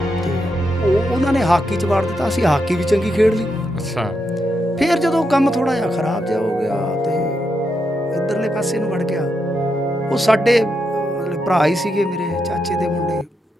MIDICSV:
0, 0, Header, 1, 11, 480
1, 0, Start_track
1, 0, Key_signature, -5, "minor"
1, 0, Tempo, 1125704
1, 225, Time_signature, 3, 2, 24, 8
1, 707, Tempo, 1058201
1, 1667, Tempo, 970874
1, 3107, Tempo, 949367
1, 4547, Tempo, 920245
1, 6464, End_track
2, 0, Start_track
2, 0, Title_t, "Flute section"
2, 0, Program_c, 0, 73
2, 1670, Note_on_c, 0, 73, 57
2, 2131, Note_off_c, 0, 73, 0
2, 2149, Note_on_c, 0, 77, 51
2, 2265, Note_on_c, 0, 78, 56
2, 2267, Note_off_c, 0, 77, 0
2, 2384, Note_on_c, 0, 80, 57
2, 2387, Note_off_c, 0, 78, 0
2, 2507, Note_off_c, 0, 80, 0
2, 2511, Note_on_c, 0, 77, 54
2, 2629, Note_on_c, 0, 78, 58
2, 2631, Note_off_c, 0, 77, 0
2, 3106, Note_on_c, 0, 77, 67
2, 3108, Note_off_c, 0, 78, 0
2, 3576, Note_off_c, 0, 77, 0
2, 3591, Note_on_c, 0, 75, 58
2, 4074, Note_off_c, 0, 75, 0
2, 4075, Note_on_c, 0, 73, 64
2, 4549, Note_on_c, 0, 77, 68
2, 4552, Note_off_c, 0, 73, 0
2, 5017, Note_off_c, 0, 77, 0
2, 5029, Note_on_c, 0, 80, 61
2, 5390, Note_off_c, 0, 80, 0
2, 5517, Note_on_c, 0, 82, 64
2, 5982, Note_off_c, 0, 82, 0
2, 5990, Note_on_c, 0, 80, 75
2, 6464, Note_off_c, 0, 80, 0
2, 6464, End_track
3, 0, Start_track
3, 0, Title_t, "Clarinet"
3, 0, Program_c, 1, 71
3, 1665, Note_on_c, 1, 70, 43
3, 2128, Note_off_c, 1, 70, 0
3, 2146, Note_on_c, 1, 73, 42
3, 2619, Note_off_c, 1, 73, 0
3, 2625, Note_on_c, 1, 73, 43
3, 2862, Note_off_c, 1, 73, 0
3, 2872, Note_on_c, 1, 72, 44
3, 3109, Note_on_c, 1, 70, 45
3, 3116, Note_off_c, 1, 72, 0
3, 3585, Note_off_c, 1, 70, 0
3, 3588, Note_on_c, 1, 70, 45
3, 3830, Note_on_c, 1, 72, 43
3, 3838, Note_off_c, 1, 70, 0
3, 4069, Note_on_c, 1, 70, 41
3, 4076, Note_off_c, 1, 72, 0
3, 4547, Note_off_c, 1, 70, 0
3, 4550, Note_on_c, 1, 68, 46
3, 4791, Note_on_c, 1, 73, 46
3, 4799, Note_off_c, 1, 68, 0
3, 5851, Note_off_c, 1, 73, 0
3, 5986, Note_on_c, 1, 72, 48
3, 6464, Note_off_c, 1, 72, 0
3, 6464, End_track
4, 0, Start_track
4, 0, Title_t, "Violin section"
4, 0, Program_c, 2, 48
4, 0, Note_on_c, 2, 78, 56
4, 216, Note_off_c, 2, 78, 0
4, 229, Note_on_c, 2, 70, 55
4, 709, Note_on_c, 2, 69, 40
4, 710, Note_off_c, 2, 70, 0
4, 1197, Note_off_c, 2, 69, 0
4, 6464, End_track
5, 0, Start_track
5, 0, Title_t, "Violin section"
5, 0, Program_c, 3, 48
5, 0, Note_on_c, 3, 65, 35
5, 0, Note_on_c, 3, 70, 38
5, 224, Note_off_c, 3, 65, 0
5, 229, Note_off_c, 3, 70, 0
5, 229, Note_on_c, 3, 72, 38
5, 230, Note_on_c, 3, 65, 36
5, 700, Note_off_c, 3, 65, 0
5, 700, Note_off_c, 3, 72, 0
5, 712, Note_on_c, 3, 65, 40
5, 713, Note_on_c, 3, 72, 40
5, 1560, Note_off_c, 3, 65, 0
5, 1560, Note_off_c, 3, 72, 0
5, 6464, End_track
6, 0, Start_track
6, 0, Title_t, "French horn section"
6, 0, Program_c, 4, 60
6, 0, Note_on_c, 4, 53, 42
6, 0, Note_on_c, 4, 70, 42
6, 157, Note_off_c, 4, 53, 0
6, 157, Note_off_c, 4, 70, 0
6, 230, Note_on_c, 4, 53, 39
6, 230, Note_on_c, 4, 72, 37
6, 700, Note_off_c, 4, 53, 0
6, 701, Note_off_c, 4, 72, 0
6, 708, Note_on_c, 4, 53, 35
6, 709, Note_on_c, 4, 72, 35
6, 1501, Note_off_c, 4, 53, 0
6, 1502, Note_off_c, 4, 72, 0
6, 1675, Note_on_c, 4, 70, 44
6, 1676, Note_on_c, 4, 53, 44
6, 4533, Note_off_c, 4, 53, 0
6, 4555, Note_on_c, 4, 53, 46
6, 5009, Note_off_c, 4, 70, 0
6, 5028, Note_on_c, 4, 68, 48
6, 6464, Note_off_c, 4, 53, 0
6, 6464, Note_off_c, 4, 68, 0
6, 6464, End_track
7, 0, Start_track
7, 0, Title_t, "Harp"
7, 0, Program_c, 5, 46
7, 0, Note_on_c, 5, 42, 36
7, 0, Note_on_c, 5, 49, 27
7, 0, Note_on_c, 5, 53, 27
7, 111, Note_on_c, 5, 61, 27
7, 230, Note_on_c, 5, 41, 36
7, 246, Note_off_c, 5, 42, 0
7, 246, Note_off_c, 5, 49, 0
7, 247, Note_off_c, 5, 61, 0
7, 348, Note_on_c, 5, 48, 27
7, 462, Note_off_c, 5, 53, 0
7, 467, Note_on_c, 5, 53, 28
7, 592, Note_on_c, 5, 65, 29
7, 708, Note_on_c, 5, 72, 30
7, 829, Note_off_c, 5, 65, 0
7, 834, Note_on_c, 5, 65, 26
7, 953, Note_off_c, 5, 72, 0
7, 958, Note_on_c, 5, 72, 28
7, 1073, Note_off_c, 5, 65, 0
7, 1079, Note_on_c, 5, 65, 28
7, 1192, Note_off_c, 5, 53, 0
7, 1197, Note_on_c, 5, 53, 29
7, 1311, Note_off_c, 5, 48, 0
7, 1316, Note_on_c, 5, 48, 27
7, 1430, Note_off_c, 5, 53, 0
7, 1436, Note_on_c, 5, 53, 27
7, 1548, Note_off_c, 5, 48, 0
7, 1553, Note_on_c, 5, 48, 24
7, 1669, Note_on_c, 5, 46, 43
7, 1687, Note_off_c, 5, 48, 0
7, 1689, Note_off_c, 5, 72, 0
7, 1691, Note_off_c, 5, 41, 0
7, 1791, Note_on_c, 5, 58, 31
7, 1904, Note_off_c, 5, 53, 0
7, 1910, Note_on_c, 5, 53, 30
7, 2025, Note_off_c, 5, 65, 0
7, 2031, Note_on_c, 5, 65, 33
7, 2150, Note_on_c, 5, 70, 35
7, 2263, Note_off_c, 5, 65, 0
7, 2269, Note_on_c, 5, 65, 35
7, 2382, Note_off_c, 5, 70, 0
7, 2388, Note_on_c, 5, 70, 35
7, 2506, Note_off_c, 5, 65, 0
7, 2511, Note_on_c, 5, 65, 33
7, 2624, Note_off_c, 5, 53, 0
7, 2630, Note_on_c, 5, 53, 34
7, 2742, Note_off_c, 5, 58, 0
7, 2747, Note_on_c, 5, 58, 33
7, 2864, Note_off_c, 5, 53, 0
7, 2869, Note_on_c, 5, 53, 31
7, 2986, Note_off_c, 5, 58, 0
7, 2992, Note_on_c, 5, 58, 31
7, 3110, Note_on_c, 5, 49, 43
7, 3128, Note_off_c, 5, 46, 0
7, 3226, Note_on_c, 5, 61, 32
7, 3339, Note_off_c, 5, 53, 0
7, 3345, Note_on_c, 5, 53, 33
7, 3462, Note_off_c, 5, 65, 0
7, 3468, Note_on_c, 5, 65, 34
7, 3582, Note_off_c, 5, 70, 0
7, 3588, Note_on_c, 5, 70, 36
7, 3704, Note_off_c, 5, 65, 0
7, 3710, Note_on_c, 5, 65, 34
7, 3821, Note_off_c, 5, 70, 0
7, 3827, Note_on_c, 5, 70, 35
7, 3945, Note_off_c, 5, 65, 0
7, 3951, Note_on_c, 5, 65, 35
7, 4068, Note_off_c, 5, 53, 0
7, 4074, Note_on_c, 5, 53, 35
7, 4188, Note_off_c, 5, 61, 0
7, 4194, Note_on_c, 5, 61, 33
7, 4307, Note_off_c, 5, 53, 0
7, 4313, Note_on_c, 5, 53, 32
7, 4429, Note_off_c, 5, 61, 0
7, 4435, Note_on_c, 5, 61, 33
7, 4542, Note_off_c, 5, 49, 0
7, 4549, Note_on_c, 5, 49, 45
7, 4568, Note_off_c, 5, 70, 0
7, 4570, Note_off_c, 5, 58, 0
7, 4660, Note_off_c, 5, 61, 0
7, 4667, Note_on_c, 5, 61, 33
7, 4787, Note_on_c, 5, 56, 34
7, 4902, Note_off_c, 5, 65, 0
7, 4908, Note_on_c, 5, 65, 36
7, 5030, Note_on_c, 5, 73, 35
7, 5143, Note_off_c, 5, 65, 0
7, 5150, Note_on_c, 5, 65, 38
7, 5265, Note_off_c, 5, 73, 0
7, 5271, Note_on_c, 5, 73, 37
7, 5384, Note_off_c, 5, 65, 0
7, 5390, Note_on_c, 5, 65, 35
7, 5503, Note_off_c, 5, 56, 0
7, 5510, Note_on_c, 5, 56, 37
7, 5623, Note_off_c, 5, 61, 0
7, 5629, Note_on_c, 5, 61, 35
7, 5743, Note_off_c, 5, 56, 0
7, 5749, Note_on_c, 5, 56, 37
7, 5862, Note_off_c, 5, 61, 0
7, 5868, Note_on_c, 5, 61, 36
7, 5987, Note_on_c, 5, 41, 49
7, 6006, Note_off_c, 5, 49, 0
7, 6102, Note_off_c, 5, 53, 0
7, 6109, Note_on_c, 5, 53, 38
7, 6223, Note_off_c, 5, 56, 0
7, 6229, Note_on_c, 5, 56, 37
7, 6345, Note_off_c, 5, 65, 0
7, 6351, Note_on_c, 5, 65, 39
7, 6462, Note_off_c, 5, 73, 0
7, 6464, Note_off_c, 5, 41, 0
7, 6464, Note_off_c, 5, 53, 0
7, 6464, Note_off_c, 5, 56, 0
7, 6464, Note_off_c, 5, 61, 0
7, 6464, Note_off_c, 5, 65, 0
7, 6464, End_track
8, 0, Start_track
8, 0, Title_t, "Viola section"
8, 0, Program_c, 6, 48
8, 0, Note_on_c, 6, 53, 41
8, 0, Note_on_c, 6, 61, 41
8, 218, Note_off_c, 6, 53, 0
8, 227, Note_off_c, 6, 61, 0
8, 227, Note_on_c, 6, 53, 35
8, 228, Note_on_c, 6, 65, 37
8, 699, Note_off_c, 6, 53, 0
8, 707, Note_off_c, 6, 65, 0
8, 710, Note_on_c, 6, 53, 35
8, 712, Note_on_c, 6, 65, 39
8, 1559, Note_off_c, 6, 53, 0
8, 1560, Note_off_c, 6, 65, 0
8, 6464, End_track
9, 0, Start_track
9, 0, Title_t, "Bassoon"
9, 0, Program_c, 7, 70
9, 1669, Note_on_c, 7, 46, 45
9, 3089, Note_off_c, 7, 46, 0
9, 3110, Note_on_c, 7, 49, 48
9, 5829, Note_off_c, 7, 49, 0
9, 5992, Note_on_c, 7, 53, 52
9, 6464, Note_off_c, 7, 53, 0
9, 6464, End_track
10, 0, Start_track
10, 0, Title_t, "Cello section"
10, 0, Program_c, 8, 48
10, 0, Note_on_c, 8, 42, 38
10, 215, Note_off_c, 8, 42, 0
10, 227, Note_on_c, 8, 41, 36
10, 661, Note_off_c, 8, 41, 0
10, 708, Note_on_c, 8, 42, 44
10, 939, Note_off_c, 8, 42, 0
10, 956, Note_on_c, 8, 41, 35
10, 1189, Note_off_c, 8, 41, 0
10, 1195, Note_on_c, 8, 41, 39
10, 1431, Note_off_c, 8, 41, 0
10, 1437, Note_on_c, 8, 39, 34
10, 1669, Note_off_c, 8, 39, 0
10, 6464, End_track
11, 0, Start_track
11, 0, Title_t, "Double bass section"
11, 0, Program_c, 10, 48
11, 0, Note_on_c, 10, 30, 38
11, 210, Note_off_c, 10, 30, 0
11, 229, Note_on_c, 10, 29, 34
11, 693, Note_off_c, 10, 29, 0
11, 6464, End_track
0, 0, End_of_file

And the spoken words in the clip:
ਤੇ ਉਹ ਉਹਨਾਂ ਨੇ ਹਾਕੀ ਚ ਵਾੜ ਦਿੱਤਾ ਅਸੀਂ ਹਾਕੀ ਵੀ ਚੰਗੀ ਖੇਡ ਲਈ। ਅੱਛਾ। ਫਿਰ ਜਦੋਂ ਕੰਮ ਥੋੜਾ ਜਿਹਾ ਖਰਾਬ ਜਿਹਾ ਹੋ ਗਿਆ ਤੇ ਇਧਰਲੇ ਪਾਸੇ ਨੂੰ ਵੜ ਗਿਆ ਉਹ ਸਾਡੇ ਮਤਲਬ ਭਰਾ ਹੀ ਸੀਗੇ ਮੇਰੇ ਚਾਚੇ ਦੇ ਮੁੰਡੇ।